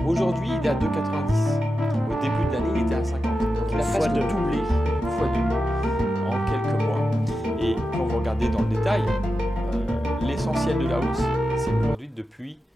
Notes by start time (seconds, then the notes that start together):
Already playing: A#3 A#4 D5
0.00 C2, high conga, low agogo
0.16 E3 E4 E5, high conga, low agogo, claves
0.32 E3 E4 E5, high conga, low agogo
0.48 E4, high conga, low agogo
0.64 G3 C4 G4 A#4, high conga, low agogo, claves
0.80 G2 G3 D4 G4 A#4, high conga, low agogo
0.97 high conga
1.13 G3 G4 A#4, high conga, low agogo, claves
1.29 A2 E4, high conga, low agogo
1.45 D3 D4 D5
1.61 high conga, low agogo, claves
1.78 D3 D4 E4 D5, high conga, low agogo
1.94 C4, high conga
2.10 A2 G3 D4 G4 A4, high conga, low agogo
2.27 high conga, low conga, low agogo, claves
2.42 E2 G3 G4 A4, high conga, low conga
2.59 D2 E4, high conga, low timbale, low agogo
2.75 F3 F4 F5, high conga, low agogo, claves
2.91 F3 F4 F5, cowbell, low agogo
3.08 high conga, low agogo
3.23 A3 A4 C5, cowbell, high conga, low agogo, claves
3.40 A1 A3 A4 C5, cowbell, high conga, low agogo
3.56 cowbell
3.72 A3 F4 A4 C5, high conga, low agogo, claves
3.88 G1, cowbell, high conga, low agogo
4.05 F3 F4 F5, cowbell, high conga
4.21 G4, cowbell, high conga, low agogo, claves
4.37 F3 F4 F5, high conga, low agogo
4.53 A4, cowbell, high conga
4.69 D2 A#3 G4 D5, cowbell, high conga, low agogo
4.86 cowbell, high conga, low conga, low agogo, claves
5.02 D2 A#3 F4 A#4 D5, cowbell, high conga
5.18 C2, cowbell, high conga, low timbale, low agogo
5.34 E3 E4 E5, cowbell, high conga, low agogo, claves
5.50 E3 E4 G4 E5, cowbell, low agogo
5.67 high conga, low agogo
5.83 G3 G4 A#4, cowbell, high conga, low agogo, claves
5.99 G2 G3 G4 A#4, cowbell, high conga, low agogo
6.16 cowbell
6.31 G3 G4 A#4, high conga, low agogo, claves
6.47 A2, cowbell, high conga, low agogo
6.64 D3 D4 D5, cowbell
6.79 A4, cowbell, high conga, low agogo, claves
6.96 D3 D4 D5, high conga, low agogo
7.12 cowbell, high conga
7.28 E2 G3 G4 A4, cowbell, low agogo
7.44 E4, cowbell, high conga, low agogo, claves
7.61 E2 G3 G4 A4, cowbell
7.77 D2 G4, cowbell, low conga, low agogo
7.92 F3 F4 F5, cowbell, low conga, low agogo, claves
8.09 F3 F4 F5, cowbell, high conga, low agogo
8.25 high conga, low agogo
8.41 A3 A4 C5, cowbell, high conga, low agogo, claves
8.58 A1 A3 A4 C5, cowbell, high conga, low agogo
8.75 A4, cowbell, high conga
8.90 A3 A4 C5, high conga, low agogo, claves
9.07 G1 C5, cowbell, high conga, low timbale, low agogo
9.23 F3 F4 F5, cowbell
9.39 cowbell, high conga, low agogo, claves
9.56 F3 F4 F5, high conga, low agogo
9.72 cowbell, high conga
9.88 D2 A#3 A#4 D5, cowbell, high conga, low agogo
10.05 D4, cowbell, high conga, low conga, low agogo, claves
10.20 D2 F3 A#3 A#4 D5, cowbell, high conga, low conga
10.37 C2 A3, cowbell, high conga, low timbale, low agogo
10.53 E3 D4 E4 E5, cowbell, high conga, low agogo, claves
10.69 E3 E4 E5, cowbell, low agogo
10.86 F4, high conga, low agogo
11.02 G3 G4 A#4, cowbell, high conga, low agogo, claves
11.18 C2 G3 G4 A4 A#4, cowbell, high conga, low agogo
11.34 A#4, cowbell
11.50 G3 G4 A#4, high conga, low agogo, claves
11.67 A1, cowbell, high conga, low timbale, low agogo
11.83 D3 D4 D5, cowbell, high conga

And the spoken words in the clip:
Aujourd'hui, il est à 2,90. Au début de l'année, il était à 50. Donc, Donc il a presque deux. doublé, x2, en quelques mois. Et quand vous regardez dans le détail, euh, l'essentiel de la hausse s'est produite depuis